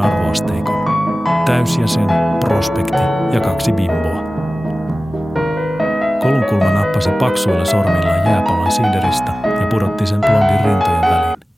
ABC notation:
X:1
M:3/4
L:1/8
Q:1/4=146
K:G#m
V:1 name="Grand piano"
[Bdg]3 b c'2 | [egb]4 [Beg]2 | [E=Ac]2 [Acf]2 [Ace]2 | [GAd]4 z2 |
A B d e d c | d B A B c e | d e g a g f | g2 d3 z |
e f2 g f2 |]
V:2 name="Grand piano" clef=bass
[G,,,G,,] [G,B,D] [G,,,G,,] [G,B,D] [G,,,G,,] [G,B,D] | [E,,,E,,] [G,B,E] [E,,,E,,] [G,B,E] [E,,,E,,] [G,B,E] | [C,,,C,,] [E,=A,E] [C,,,C,,] [E,A,E] [C,,,C,,] [E,A,E] | [D,,,D,,] [G,A,D] [D,,,D,,] [G,A,D] [D,,,D,,] [=G,A,D] |
G,,,2 [G,B,D]2 [G,B,D]2 | G,,,2 [=G,A,D]2 [G,A,D]2 | G,,,2 [G,B,D]2 [G,B,D]2 | B,,,2 [G,DG]2 [G,DG]2 |
C,,2 [A,CG]2 [A,CG]2 |]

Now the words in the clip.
arvoasteikon. Täysjäsen, prospekti ja kaksi bimboa. Kolunkulma nappasi paksuilla sormillaan jääpalan siideristä ja pudotti sen blondin rintojen väliin.